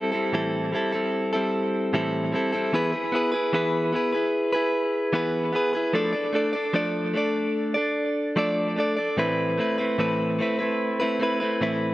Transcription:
Already playing: G3 C4 E4 A4
0.12 G3 C4 E4 A4
0.32 A2 E3 G3 C4 E4 A4
0.72 G3 C4 E4 A4
0.92 G3 C4 E4 A4
1.33 G3 C4 E4 A4
1.93 A2 E3 G3 C4 E4 A4
2.32 G3 C4 E4 A4
2.52 G3 C4 E4 A4
2.73 E3 B3 E4 G#4 B4
2.92 E4 G#4 B4
3.12 B3 E4 G#4 B4
3.32 E4 G#4 B4
3.53 E3 B3 E4 G#4 B4
3.92 B3 E4 G#4 B4
4.13 E4 G#4 B4
4.53 E4 G#4 B4
5.13 E3 B3 E4 G#4 B4
5.53 B3 E4 G#4 B4
5.73 E4 G#4 B4
5.93 F3 A3 D4 A4 D5
6.13 D4 A4 D5
6.33 A3 D4 A4 D5
6.53 D4 A4 D5
6.73 F3 A3 D4 A4 D5
7.14 A3 D4 A4 D5
7.74 D4 A4 D5
8.36 F3 A3 D4 A4 D5
8.76 A3 D4 A4 D5
8.97 D4 A4 D5
9.17 A2 E3 A3 C4 E4 B4
9.57 A3 C4 E4 B4
9.78 A3 C4 E4 B4
9.98 A2 E3 A3 C4 E4 B4
10.39 A3 C4 E4 B4
10.59 A3 C4 E4 B4
11.00 A3 C4 E4 B4
11.20 A3 C4 E4 B4
11.40 A3 C4 E4 B4
11.61 A2 E3 A3 C4 E4 B4

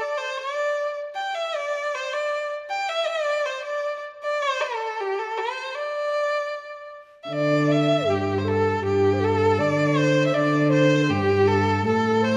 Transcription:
0.01 D5
0.17 C5
0.37 D5
1.15 G5
1.35 E5
1.55 D5
1.95 C5
2.13 D5
2.70 G5
2.89 E5
3.07 D5
3.46 C5
3.65 D5
4.23 D5
4.42 C5
4.61 A4
5.00 G4
5.19 A4
5.38 C5
5.75 D5
7.24 E5
7.29 D3 D5
7.68 E5
8.06 G2 G4
8.38 C5
8.45 A4
8.75 A4
8.82 G2 G4
9.13 C5
9.21 A4
9.59 D3 D5
9.96 C5
10.27 E5
10.33 D3 D5
10.70 C5
11.02 A4
11.09 G2 G4
11.47 A4
11.84 A2 A4
12.22 C5

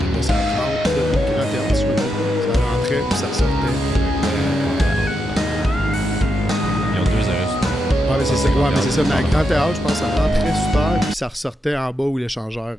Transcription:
Already playing: F#2
0.00 F#2 C#3 F#3, floor tom
0.14 C#3 F#3, floor tom
0.29 G#2 D#3 G#3 F5, kick, crash
0.58 D#5
0.85 D#2 B4, snare, open hi-hat
1.14 C#5, kick
1.28 G#2
1.41 D#5, open hi-hat
1.70 G#2 C#5, kick
1.97 B4, snare, open hi-hat
2.12 G#2
2.38 A#4
2.54 B1 B2 F#3 B3 B4, kick, open hi-hat
3.11 F#2 G#4, snare, open hi-hat
3.38 C#2 C#3 G#3 C#4 A#4, kick
3.67 G#4, open hi-hat
3.95 C#2, kick
4.23 snare, open hi-hat
4.37 C#3
4.79 G#1 G#2 D#3 G#3 G#5, kick, open hi-hat
5.07 F#5
5.35 D#2 D#5, snare, open hi-hat
5.65 F5, kick
5.78 G#1
5.93 F#5, open hi-hat
6.21 G#1 F5, kick
6.49 D#5, snare, open hi-hat
6.63 A#1
7.05 B1 B2 F#3 B3 D#5, kick, open hi-hat
7.61 B1, snare, open hi-hat
7.65 B4
7.90 C#2 C#3 G#3 C#4 C#5, kick
8.20 B4, open hi-hat
8.47 C#2, kick
8.76 snare, open hi-hat
8.88 A#1
9.04 snare
9.18 floor tom
9.32 G#1 G#2 D#3 G#3 C#5, kick, open hi-hat
9.61 D#5
9.88 D#2 F5, snare, open hi-hat
10.17 D#5, kick
10.30 G#1
10.44 F#5, open hi-hat
10.73 G#1, kick
11.01 F#5, snare, open hi-hat

